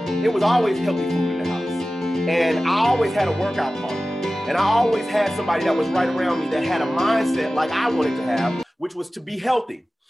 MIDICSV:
0, 0, Header, 1, 2, 480
1, 0, Start_track
1, 0, Key_signature, 0, "major"
1, 0, Tempo, 345821
1, 96, Time_signature, 4, 2, 24, 8
1, 11977, End_track
2, 0, Start_track
2, 0, Title_t, "Steel-string acoustic guitar"
2, 0, Program_c, 0, 25
2, 87, Note_on_c, 0, 53, 81
2, 91, Note_on_c, 0, 60, 78
2, 102, Note_on_c, 0, 65, 85
2, 103, Note_on_c, 0, 69, 88
2, 368, Note_off_c, 0, 69, 0
2, 384, Note_on_c, 0, 69, 57
2, 385, Note_off_c, 0, 65, 0
2, 395, Note_off_c, 0, 53, 0
2, 397, Note_off_c, 0, 60, 0
2, 401, Note_on_c, 0, 65, 52
2, 413, Note_on_c, 0, 60, 42
2, 553, Note_off_c, 0, 60, 0
2, 554, Note_off_c, 0, 65, 0
2, 562, Note_on_c, 0, 53, 74
2, 565, Note_off_c, 0, 69, 0
2, 569, Note_on_c, 0, 60, 85
2, 571, Note_on_c, 0, 65, 83
2, 582, Note_on_c, 0, 69, 88
2, 854, Note_off_c, 0, 69, 0
2, 870, Note_off_c, 0, 65, 0
2, 871, Note_on_c, 0, 69, 50
2, 873, Note_off_c, 0, 53, 0
2, 876, Note_off_c, 0, 60, 0
2, 887, Note_on_c, 0, 65, 42
2, 898, Note_on_c, 0, 60, 42
2, 1033, Note_off_c, 0, 60, 0
2, 1039, Note_on_c, 0, 53, 61
2, 1043, Note_off_c, 0, 65, 0
2, 1050, Note_on_c, 0, 60, 67
2, 1053, Note_off_c, 0, 69, 0
2, 1060, Note_on_c, 0, 65, 63
2, 1072, Note_on_c, 0, 69, 67
2, 1325, Note_off_c, 0, 69, 0
2, 1341, Note_off_c, 0, 65, 0
2, 1342, Note_on_c, 0, 69, 57
2, 1351, Note_off_c, 0, 53, 0
2, 1351, Note_off_c, 0, 60, 0
2, 1358, Note_on_c, 0, 65, 55
2, 1367, Note_on_c, 0, 60, 46
2, 1511, Note_off_c, 0, 60, 0
2, 1518, Note_on_c, 0, 53, 70
2, 1520, Note_off_c, 0, 65, 0
2, 1523, Note_off_c, 0, 69, 0
2, 1528, Note_on_c, 0, 60, 86
2, 1537, Note_on_c, 0, 65, 70
2, 1540, Note_on_c, 0, 69, 70
2, 1988, Note_off_c, 0, 53, 0
2, 1992, Note_off_c, 0, 60, 0
2, 2001, Note_off_c, 0, 65, 0
2, 2004, Note_off_c, 0, 69, 0
2, 2004, Note_on_c, 0, 53, 84
2, 2008, Note_on_c, 0, 60, 85
2, 2018, Note_on_c, 0, 65, 88
2, 2021, Note_on_c, 0, 69, 93
2, 2297, Note_off_c, 0, 69, 0
2, 2313, Note_on_c, 0, 69, 62
2, 2315, Note_off_c, 0, 53, 0
2, 2315, Note_off_c, 0, 65, 0
2, 2317, Note_off_c, 0, 60, 0
2, 2332, Note_on_c, 0, 65, 48
2, 2344, Note_on_c, 0, 60, 45
2, 2481, Note_off_c, 0, 60, 0
2, 2494, Note_on_c, 0, 53, 67
2, 2495, Note_off_c, 0, 65, 0
2, 2496, Note_off_c, 0, 69, 0
2, 2498, Note_on_c, 0, 60, 83
2, 2511, Note_on_c, 0, 65, 87
2, 2516, Note_on_c, 0, 69, 83
2, 2779, Note_off_c, 0, 69, 0
2, 2795, Note_on_c, 0, 69, 57
2, 2798, Note_off_c, 0, 65, 0
2, 2800, Note_off_c, 0, 53, 0
2, 2802, Note_off_c, 0, 60, 0
2, 2814, Note_on_c, 0, 65, 49
2, 2824, Note_on_c, 0, 60, 42
2, 2972, Note_off_c, 0, 60, 0
2, 2977, Note_off_c, 0, 69, 0
2, 2977, Note_on_c, 0, 53, 69
2, 2980, Note_off_c, 0, 65, 0
2, 2989, Note_on_c, 0, 60, 68
2, 2997, Note_on_c, 0, 65, 69
2, 3008, Note_on_c, 0, 69, 72
2, 3272, Note_off_c, 0, 69, 0
2, 3282, Note_off_c, 0, 53, 0
2, 3282, Note_off_c, 0, 65, 0
2, 3288, Note_off_c, 0, 60, 0
2, 3289, Note_on_c, 0, 69, 58
2, 3299, Note_on_c, 0, 65, 53
2, 3313, Note_on_c, 0, 60, 51
2, 3458, Note_off_c, 0, 60, 0
2, 3464, Note_off_c, 0, 69, 0
2, 3469, Note_on_c, 0, 53, 77
2, 3470, Note_off_c, 0, 65, 0
2, 3475, Note_on_c, 0, 60, 74
2, 3485, Note_on_c, 0, 65, 80
2, 3489, Note_on_c, 0, 69, 91
2, 3944, Note_on_c, 0, 43, 83
2, 3947, Note_off_c, 0, 53, 0
2, 3949, Note_off_c, 0, 60, 0
2, 3951, Note_on_c, 0, 50, 73
2, 3954, Note_off_c, 0, 65, 0
2, 3954, Note_on_c, 0, 55, 92
2, 3956, Note_off_c, 0, 69, 0
2, 3957, Note_on_c, 0, 59, 88
2, 3960, Note_on_c, 0, 62, 97
2, 3965, Note_on_c, 0, 71, 83
2, 4219, Note_off_c, 0, 71, 0
2, 4232, Note_off_c, 0, 62, 0
2, 4236, Note_on_c, 0, 71, 57
2, 4241, Note_off_c, 0, 59, 0
2, 4246, Note_off_c, 0, 43, 0
2, 4249, Note_on_c, 0, 62, 51
2, 4250, Note_off_c, 0, 50, 0
2, 4251, Note_off_c, 0, 55, 0
2, 4258, Note_on_c, 0, 59, 48
2, 4268, Note_on_c, 0, 55, 45
2, 4419, Note_off_c, 0, 71, 0
2, 4422, Note_off_c, 0, 55, 0
2, 4423, Note_off_c, 0, 59, 0
2, 4425, Note_off_c, 0, 62, 0
2, 4430, Note_on_c, 0, 50, 80
2, 4432, Note_on_c, 0, 43, 76
2, 4439, Note_on_c, 0, 55, 77
2, 4439, Note_on_c, 0, 59, 71
2, 4444, Note_on_c, 0, 62, 80
2, 4450, Note_on_c, 0, 71, 81
2, 4708, Note_off_c, 0, 71, 0
2, 4719, Note_off_c, 0, 62, 0
2, 4725, Note_on_c, 0, 71, 52
2, 4729, Note_off_c, 0, 50, 0
2, 4730, Note_off_c, 0, 43, 0
2, 4734, Note_off_c, 0, 55, 0
2, 4734, Note_off_c, 0, 59, 0
2, 4736, Note_on_c, 0, 62, 47
2, 4748, Note_on_c, 0, 59, 48
2, 4755, Note_on_c, 0, 55, 45
2, 4892, Note_off_c, 0, 55, 0
2, 4899, Note_off_c, 0, 59, 0
2, 4904, Note_off_c, 0, 71, 0
2, 4909, Note_off_c, 0, 62, 0
2, 4909, Note_on_c, 0, 55, 68
2, 4916, Note_on_c, 0, 59, 66
2, 4930, Note_on_c, 0, 62, 72
2, 4934, Note_on_c, 0, 71, 75
2, 5187, Note_off_c, 0, 71, 0
2, 5204, Note_on_c, 0, 71, 59
2, 5207, Note_off_c, 0, 62, 0
2, 5209, Note_off_c, 0, 55, 0
2, 5213, Note_off_c, 0, 59, 0
2, 5224, Note_on_c, 0, 62, 61
2, 5227, Note_on_c, 0, 59, 46
2, 5236, Note_on_c, 0, 55, 56
2, 5383, Note_off_c, 0, 71, 0
2, 5390, Note_off_c, 0, 55, 0
2, 5391, Note_off_c, 0, 59, 0
2, 5393, Note_off_c, 0, 62, 0
2, 5393, Note_on_c, 0, 43, 80
2, 5401, Note_on_c, 0, 50, 75
2, 5407, Note_on_c, 0, 55, 80
2, 5408, Note_on_c, 0, 59, 78
2, 5412, Note_on_c, 0, 62, 82
2, 5416, Note_on_c, 0, 71, 69
2, 5846, Note_off_c, 0, 43, 0
2, 5850, Note_off_c, 0, 50, 0
2, 5858, Note_off_c, 0, 59, 0
2, 5860, Note_off_c, 0, 62, 0
2, 5862, Note_on_c, 0, 43, 89
2, 5865, Note_off_c, 0, 71, 0
2, 5867, Note_on_c, 0, 50, 81
2, 5868, Note_off_c, 0, 55, 0
2, 5874, Note_on_c, 0, 55, 88
2, 5874, Note_on_c, 0, 59, 90
2, 5877, Note_on_c, 0, 62, 92
2, 5881, Note_on_c, 0, 71, 99
2, 6153, Note_off_c, 0, 71, 0
2, 6164, Note_off_c, 0, 62, 0
2, 6166, Note_off_c, 0, 43, 0
2, 6168, Note_off_c, 0, 50, 0
2, 6169, Note_on_c, 0, 71, 59
2, 6172, Note_off_c, 0, 55, 0
2, 6172, Note_off_c, 0, 59, 0
2, 6181, Note_on_c, 0, 62, 49
2, 6188, Note_on_c, 0, 59, 42
2, 6202, Note_on_c, 0, 55, 48
2, 6345, Note_off_c, 0, 55, 0
2, 6346, Note_off_c, 0, 71, 0
2, 6347, Note_off_c, 0, 59, 0
2, 6349, Note_on_c, 0, 43, 74
2, 6352, Note_off_c, 0, 62, 0
2, 6354, Note_on_c, 0, 50, 85
2, 6361, Note_on_c, 0, 55, 85
2, 6364, Note_on_c, 0, 59, 76
2, 6366, Note_on_c, 0, 62, 88
2, 6371, Note_on_c, 0, 71, 90
2, 6642, Note_off_c, 0, 71, 0
2, 6650, Note_off_c, 0, 43, 0
2, 6651, Note_off_c, 0, 62, 0
2, 6652, Note_off_c, 0, 50, 0
2, 6656, Note_off_c, 0, 55, 0
2, 6657, Note_off_c, 0, 59, 0
2, 6659, Note_on_c, 0, 71, 56
2, 6667, Note_on_c, 0, 62, 43
2, 6680, Note_on_c, 0, 59, 47
2, 6684, Note_on_c, 0, 55, 44
2, 6817, Note_off_c, 0, 55, 0
2, 6819, Note_off_c, 0, 59, 0
2, 6831, Note_off_c, 0, 71, 0
2, 6833, Note_on_c, 0, 55, 62
2, 6835, Note_off_c, 0, 62, 0
2, 6836, Note_on_c, 0, 59, 76
2, 6852, Note_on_c, 0, 62, 68
2, 6856, Note_on_c, 0, 71, 76
2, 7112, Note_off_c, 0, 71, 0
2, 7120, Note_off_c, 0, 62, 0
2, 7128, Note_on_c, 0, 71, 58
2, 7129, Note_off_c, 0, 59, 0
2, 7132, Note_off_c, 0, 55, 0
2, 7136, Note_on_c, 0, 62, 58
2, 7146, Note_on_c, 0, 59, 45
2, 7151, Note_on_c, 0, 55, 45
2, 7295, Note_off_c, 0, 55, 0
2, 7299, Note_off_c, 0, 59, 0
2, 7301, Note_off_c, 0, 62, 0
2, 7303, Note_on_c, 0, 43, 80
2, 7305, Note_on_c, 0, 50, 85
2, 7306, Note_off_c, 0, 71, 0
2, 7311, Note_on_c, 0, 55, 76
2, 7315, Note_on_c, 0, 59, 78
2, 7318, Note_on_c, 0, 62, 80
2, 7320, Note_on_c, 0, 71, 76
2, 7768, Note_off_c, 0, 55, 0
2, 7769, Note_off_c, 0, 50, 0
2, 7774, Note_on_c, 0, 48, 82
2, 7782, Note_off_c, 0, 59, 0
2, 7784, Note_off_c, 0, 43, 0
2, 7785, Note_on_c, 0, 55, 83
2, 7788, Note_off_c, 0, 62, 0
2, 7788, Note_on_c, 0, 60, 82
2, 7793, Note_off_c, 0, 71, 0
2, 7793, Note_on_c, 0, 64, 95
2, 7799, Note_on_c, 0, 72, 86
2, 8065, Note_off_c, 0, 72, 0
2, 8081, Note_off_c, 0, 64, 0
2, 8082, Note_off_c, 0, 48, 0
2, 8082, Note_on_c, 0, 72, 59
2, 8087, Note_off_c, 0, 55, 0
2, 8089, Note_off_c, 0, 60, 0
2, 8098, Note_on_c, 0, 64, 52
2, 8113, Note_on_c, 0, 60, 43
2, 8253, Note_off_c, 0, 60, 0
2, 8256, Note_off_c, 0, 64, 0
2, 8256, Note_on_c, 0, 48, 85
2, 8262, Note_off_c, 0, 72, 0
2, 8265, Note_on_c, 0, 55, 85
2, 8270, Note_on_c, 0, 60, 83
2, 8273, Note_on_c, 0, 64, 79
2, 8278, Note_on_c, 0, 72, 84
2, 8550, Note_off_c, 0, 72, 0
2, 8561, Note_off_c, 0, 64, 0
2, 8562, Note_off_c, 0, 48, 0
2, 8566, Note_on_c, 0, 72, 50
2, 8567, Note_off_c, 0, 55, 0
2, 8569, Note_off_c, 0, 60, 0
2, 8578, Note_on_c, 0, 64, 52
2, 8591, Note_on_c, 0, 60, 41
2, 8730, Note_off_c, 0, 60, 0
2, 8737, Note_on_c, 0, 55, 63
2, 8741, Note_off_c, 0, 64, 0
2, 8744, Note_off_c, 0, 72, 0
2, 8747, Note_on_c, 0, 60, 66
2, 8758, Note_on_c, 0, 64, 69
2, 8766, Note_on_c, 0, 72, 74
2, 9024, Note_off_c, 0, 72, 0
2, 9038, Note_off_c, 0, 64, 0
2, 9040, Note_on_c, 0, 72, 69
2, 9043, Note_off_c, 0, 55, 0
2, 9047, Note_off_c, 0, 60, 0
2, 9054, Note_on_c, 0, 64, 54
2, 9066, Note_on_c, 0, 60, 50
2, 9209, Note_off_c, 0, 60, 0
2, 9215, Note_off_c, 0, 64, 0
2, 9218, Note_on_c, 0, 48, 78
2, 9220, Note_on_c, 0, 55, 79
2, 9221, Note_off_c, 0, 72, 0
2, 9226, Note_on_c, 0, 60, 81
2, 9232, Note_on_c, 0, 64, 70
2, 9236, Note_on_c, 0, 72, 79
2, 9678, Note_off_c, 0, 48, 0
2, 9685, Note_off_c, 0, 55, 0
2, 9691, Note_off_c, 0, 60, 0
2, 9691, Note_off_c, 0, 64, 0
2, 9695, Note_on_c, 0, 48, 93
2, 9696, Note_off_c, 0, 72, 0
2, 9702, Note_on_c, 0, 55, 93
2, 9708, Note_on_c, 0, 60, 99
2, 9708, Note_on_c, 0, 64, 89
2, 9713, Note_on_c, 0, 72, 108
2, 9995, Note_off_c, 0, 72, 0
2, 10001, Note_off_c, 0, 48, 0
2, 10003, Note_off_c, 0, 64, 0
2, 10004, Note_off_c, 0, 55, 0
2, 10007, Note_off_c, 0, 60, 0
2, 10011, Note_on_c, 0, 72, 63
2, 10020, Note_on_c, 0, 64, 49
2, 10035, Note_on_c, 0, 60, 50
2, 10173, Note_off_c, 0, 60, 0
2, 10181, Note_off_c, 0, 72, 0
2, 10182, Note_off_c, 0, 64, 0
2, 10183, Note_on_c, 0, 48, 80
2, 10186, Note_on_c, 0, 55, 83
2, 10190, Note_on_c, 0, 60, 89
2, 10198, Note_on_c, 0, 72, 90
2, 10199, Note_on_c, 0, 64, 82
2, 10468, Note_off_c, 0, 72, 0
2, 10484, Note_off_c, 0, 48, 0
2, 10485, Note_on_c, 0, 72, 54
2, 10486, Note_off_c, 0, 55, 0
2, 10486, Note_off_c, 0, 64, 0
2, 10488, Note_off_c, 0, 60, 0
2, 10503, Note_on_c, 0, 64, 46
2, 10514, Note_on_c, 0, 60, 47
2, 10651, Note_off_c, 0, 60, 0
2, 10658, Note_on_c, 0, 55, 69
2, 10662, Note_off_c, 0, 64, 0
2, 10662, Note_off_c, 0, 72, 0
2, 10668, Note_on_c, 0, 60, 72
2, 10678, Note_on_c, 0, 64, 72
2, 10683, Note_on_c, 0, 72, 77
2, 10941, Note_off_c, 0, 72, 0
2, 10953, Note_off_c, 0, 64, 0
2, 10958, Note_on_c, 0, 72, 63
2, 10961, Note_off_c, 0, 55, 0
2, 10966, Note_off_c, 0, 60, 0
2, 10970, Note_on_c, 0, 64, 59
2, 10984, Note_on_c, 0, 60, 51
2, 11123, Note_off_c, 0, 60, 0
2, 11128, Note_off_c, 0, 64, 0
2, 11130, Note_on_c, 0, 48, 77
2, 11133, Note_off_c, 0, 72, 0
2, 11134, Note_on_c, 0, 55, 86
2, 11140, Note_on_c, 0, 60, 79
2, 11144, Note_on_c, 0, 64, 84
2, 11150, Note_on_c, 0, 72, 89
2, 11609, Note_off_c, 0, 48, 0
2, 11615, Note_off_c, 0, 55, 0
2, 11615, Note_on_c, 0, 50, 87
2, 11618, Note_off_c, 0, 60, 0
2, 11621, Note_off_c, 0, 64, 0
2, 11621, Note_on_c, 0, 53, 88
2, 11622, Note_off_c, 0, 72, 0
2, 11624, Note_on_c, 0, 58, 96
2, 11628, Note_on_c, 0, 70, 106
2, 11630, Note_on_c, 0, 62, 106
2, 11903, Note_off_c, 0, 70, 0
2, 11915, Note_off_c, 0, 62, 0
2, 11918, Note_off_c, 0, 50, 0
2, 11920, Note_on_c, 0, 70, 60
2, 11921, Note_off_c, 0, 53, 0
2, 11923, Note_off_c, 0, 58, 0
2, 11932, Note_on_c, 0, 62, 56
2, 11977, Note_off_c, 0, 62, 0
2, 11977, Note_off_c, 0, 70, 0
2, 11977, End_track
0, 0, End_of_file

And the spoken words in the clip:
it was always healthy food in the house. And I always had a workout partner. And I always had somebody that was right around me that had a mindset like I wanted to have, which was to be healthy.